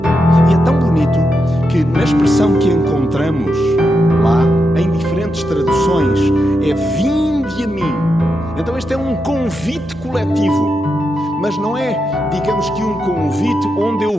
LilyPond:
<<
  \new Staff \with { instrumentName = "Harp" } { \time 6/8 \key g \major \tempo 4. = 61 << { a''2. | g''2. | g''2. | b''2. |
c'''2. | r8 b''2~ b''8~ | b''8 b''4. b''4 | } \\ { <a' d''>8 a'8 d''8 e''8 d''8 a'8~ | a'8 g'8 c''8 d''8 c''8 g'8~ | g'8 g'8 c''8 d''8 c''8 g'8~ | g'8 b'8 d''8 e''8 d''8 b'8~ |
b'8 c''8 d''8 e''8 d''8 c''8 | a''16 e''8 a''16 b''16 a''16 b''16 a''16 b''16 a''16 e''16 a''16 | fis''16 e''8 a''16 b''16 fis''16 a''16 g''8 a''16 b''16 a''16 | } >> }
  \new Staff \with { instrumentName = "Harp" } { \clef bass \time 6/8 \key g \major <e,, e, d'>8 b,2~ b,8 | d,8 a,2~ a,8 | a,,8 e,2~ e,8 | c,8 g,2~ g,8 |
a,,8 e,2~ e,8 | g,4 d2 | c,4. g,4. | }
>>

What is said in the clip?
E é tão bonito que na expressão que encontramos lá, em diferentes traduções, é vinde a mim. Então este é um convite coletivo, mas não é, digamos que um convite onde eu